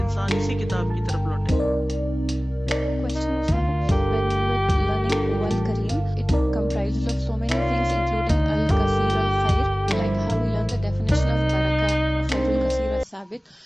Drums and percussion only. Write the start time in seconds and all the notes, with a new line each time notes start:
0.28 finger snap, closed hi-hat
0.70 closed hi-hat
1.09 closed hi-hat
1.49 kick, closed hi-hat
1.90 closed hi-hat
2.29 closed hi-hat
2.69 finger snap, closed hi-hat
3.10 closed hi-hat
3.48 kick, closed hi-hat
3.89 kick, closed hi-hat
4.31 closed hi-hat
4.69 kick, closed hi-hat
5.09 finger snap, closed hi-hat
5.51 closed hi-hat
5.89 closed hi-hat
6.29 kick, closed hi-hat
6.71 closed hi-hat
7.09 closed hi-hat
7.49 finger snap, closed hi-hat
7.90 closed hi-hat
8.29 kick, closed hi-hat
8.69 kick, closed hi-hat
9.10 closed hi-hat
9.49 kick, closed hi-hat
9.88 finger snap, closed hi-hat
10.30 closed hi-hat
10.69 closed hi-hat
11.09 kick, closed hi-hat
11.50 closed hi-hat
11.89 closed hi-hat
12.29 finger snap, closed hi-hat
12.70 closed hi-hat